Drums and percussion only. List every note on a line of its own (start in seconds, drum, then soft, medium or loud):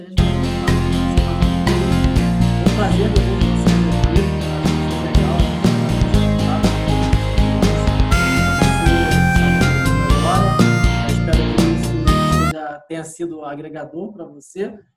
0.18 kick medium
0.18 open hi-hat medium
0.44 open hi-hat soft
0.68 cross-stick medium
0.68 open hi-hat medium
0.93 open hi-hat soft
1.17 kick loud
1.17 open hi-hat medium
1.42 kick medium
1.42 open hi-hat medium
1.67 cross-stick medium
1.67 open hi-hat medium
1.92 open hi-hat soft
2.04 kick medium
2.16 kick medium
2.16 open hi-hat medium
2.41 open hi-hat soft
2.66 snare medium
2.66 open hi-hat medium
2.92 open hi-hat soft
3.16 kick loud
3.16 open hi-hat medium
3.41 kick medium
3.41 open hi-hat soft
3.66 snare loud
3.66 open hi-hat medium
3.92 open hi-hat soft
4.04 kick medium
4.16 kick medium
4.16 open hi-hat medium
4.41 open hi-hat soft
4.66 snare medium
4.66 open hi-hat medium
4.91 open hi-hat soft
5.15 kick loud
5.15 open hi-hat medium
5.39 kick medium
5.39 open hi-hat soft
5.64 snare medium
5.64 open hi-hat medium
5.89 open hi-hat soft
6.01 kick medium
6.14 kick medium
6.14 open hi-hat medium
6.39 open hi-hat soft
6.64 snare medium
6.64 open hi-hat medium
6.88 open hi-hat soft
7.01 snare soft
7.13 kick loud
7.13 open hi-hat medium
7.38 kick medium
7.38 open hi-hat soft
7.62 snare loud
7.62 open hi-hat medium
7.87 kick medium
7.87 open hi-hat soft
8.00 kick medium
8.12 kick loud
8.12 crash medium
8.36 closed hi-hat medium
8.61 snare medium
8.61 closed hi-hat medium
8.86 kick medium
8.86 closed hi-hat medium
9.11 closed hi-hat medium
9.36 kick medium
9.36 closed hi-hat medium
9.61 snare loud
9.61 closed hi-hat medium
9.86 closed hi-hat medium
10.10 kick medium
10.10 closed hi-hat medium
10.35 closed hi-hat medium
10.59 snare medium
10.59 closed hi-hat medium
10.84 kick medium
10.84 closed hi-hat medium
11.09 closed hi-hat medium
11.33 kick medium
11.33 closed hi-hat medium
11.58 snare loud
11.58 closed hi-hat medium
11.84 closed hi-hat medium
12.07 kick loud
12.07 closed hi-hat medium
12.32 closed hi-hat medium